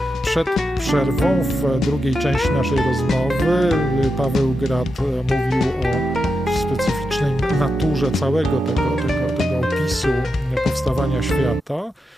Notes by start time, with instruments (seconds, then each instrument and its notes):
Already playing: fingered electric bass B1, hollow-body jazz guitar B4
0.14 snare
0.24 hollow-body jazz guitar A4, kick, ride
0.45 hollow-body jazz guitar G4, muted fingered electric bass stroke, ride
0.56 fingered electric bass A#1, hollow-body jazz guitar F#4, snare, hi-hat pedal, ride
0.77 hollow-body jazz guitar E4, kick
0.86 tine electric piano D3 G3 B3 F#4, hollow-body jazz guitar D4, ride
1.17 fingered electric bass B1, tine electric piano D3 A3 B3 F4, kick, ride
1.22 hollow-body jazz guitar C#4
1.50 kick, ride
1.81 fingered electric bass D2, snare, hi-hat pedal, ride
2.13 hollow-body jazz guitar F4, ride
2.33 hollow-body jazz guitar B4, kick
2.43 fingered electric bass E2, tine electric piano E3 F3 D4 F4, kick, ride
2.51 tine electric piano G#3
2.67 snare
2.76 hollow-body jazz guitar A4, kick, ride
2.98 hollow-body jazz guitar G#4, ride
3.08 fingered electric bass B1, hollow-body jazz guitar B4, snare, hi-hat pedal, ride
3.30 hollow-body jazz guitar C5
3.37 tine electric piano E3 G#3 D4 F4, kick, ride
3.42 hollow-body jazz guitar F4
3.62 ride
3.70 fingered electric bass A1, tine electric piano E3 A3 C4 G4, hollow-body jazz guitar G4, kick, ride
4.03 kick, snare, ride
4.24 ride
4.35 fingered electric bass C2, snare, hi-hat pedal, ride
4.66 ride
4.86 kick, ride
4.96 fingered electric bass B1, ride
5.29 hollow-body jazz guitar G4, kick, ride
5.50 hollow-body jazz guitar A4, snare
5.60 fingered electric bass E1, hollow-body jazz guitar F#4, snare, hi-hat pedal, ride
5.82 hollow-body jazz guitar G4, kick
5.91 tine electric piano E3 A3 C4 E4, ride
6.15 hollow-body jazz guitar A#4, ride
6.23 fingered electric bass F1, tine electric piano F3 G#3 D#4 G5, kick, ride
6.47 hollow-body jazz guitar G#4
6.56 kick, ride
6.79 hollow-body jazz guitar C5
6.87 fingered electric bass G1, hollow-body jazz guitar A#4, snare, hi-hat pedal, ride
7.11 hollow-body jazz guitar G#4
7.18 ride
7.39 hollow-body jazz guitar G4, kick, ride
7.49 fingered electric bass A#1, tine electric piano F#3 A#3 D4 G#4, hollow-body jazz guitar F#4, kick, ride
7.82 kick, ride
8.03 snare
8.13 fingered electric bass F#2, snare, hi-hat pedal, ride
8.44 tine electric piano F#3 A#3 D4 G#4, kick, ride
8.67 snare, ride
8.75 fingered electric bass D#2, tine electric piano F3 D4 D#4 G4, hollow-body jazz guitar A#4, kick, ride
8.98 hollow-body jazz guitar C5
9.08 hollow-body jazz guitar D5, kick, snare, ride
9.29 ride
9.39 fingered electric bass F2, hollow-body jazz guitar D#5, snare, hi-hat pedal, ride
9.63 hollow-body jazz guitar C5
9.70 hollow-body jazz guitar A#4, ride
9.91 hollow-body jazz guitar A4, kick, ride
10.01 fingered electric bass A#1, hollow-body jazz guitar G4, ride
10.24 hollow-body jazz guitar A#4, snare
10.34 kick, ride
10.57 hollow-body jazz guitar C5
10.66 fingered electric bass D2, snare, hi-hat pedal, ride
10.88 kick
10.97 fingered electric bass C2, tine electric piano F3 D4 D#4 G4, ride
11.29 fingered electric bass D2, tine electric piano F3 C4 D4 A4, hollow-body jazz guitar A4, kick, ride